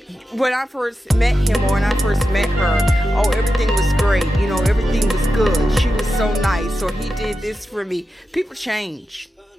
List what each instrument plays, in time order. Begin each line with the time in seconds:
1.10 detuned saw bass G1, synth texture D4 D5, felt piano F4, kick, closed hi-hat
1.47 closed hi-hat
1.55 felt piano C4, cross-stick, closed hi-hat
1.69 closed hi-hat
1.91 cross-stick
1.99 closed hi-hat
2.21 kick, cross-stick, closed hi-hat
2.37 felt piano F4
2.43 cross-stick, closed hi-hat
2.56 digital synth lead F5
2.80 closed hi-hat
2.88 ambient pad A#3, kick, closed hi-hat
2.94 ambient pad F4
3.00 felt piano G4, ambient pad D5 G5
3.24 closed hi-hat
3.32 ambient pad G4, cross-stick, closed hi-hat
3.47 closed hi-hat
3.55 cross-stick
3.68 digital synth lead A#5, cross-stick
3.76 digital synth lead A#5, closed hi-hat
3.99 kick, cross-stick, closed hi-hat
4.21 cross-stick, closed hi-hat
4.35 kick
4.47 felt piano D4
4.57 closed hi-hat
4.65 detuned saw bass D1, ambient pad A3, kick, closed hi-hat
4.73 ambient pad D4, felt piano F#4
4.78 felt piano A4
4.83 felt piano C5
4.87 felt piano D4, ambient pad F#4 F#5
5.02 closed hi-hat
5.10 cross-stick, closed hi-hat
5.24 closed hi-hat
5.46 cross-stick
5.55 closed hi-hat
5.60 felt piano F#4
5.77 kick, cross-stick, closed hi-hat
5.94 felt piano A4
5.99 felt piano C5, cross-stick, closed hi-hat
6.13 digital synth lead F#5
6.25 felt piano A4
6.30 felt piano C5
6.35 digital synth lead D5, closed hi-hat
6.43 kick, closed hi-hat
6.55 felt piano F#4
6.60 felt piano A4
6.80 closed hi-hat
6.89 cross-stick, closed hi-hat
6.99 felt piano D4, closed hi-hat
7.10 digital synth lead F#5, cross-stick
7.24 cross-stick
7.33 closed hi-hat
7.55 kick, cross-stick, closed hi-hat
7.69 felt piano F#4
7.77 cross-stick, closed hi-hat
7.91 kick
8.13 closed hi-hat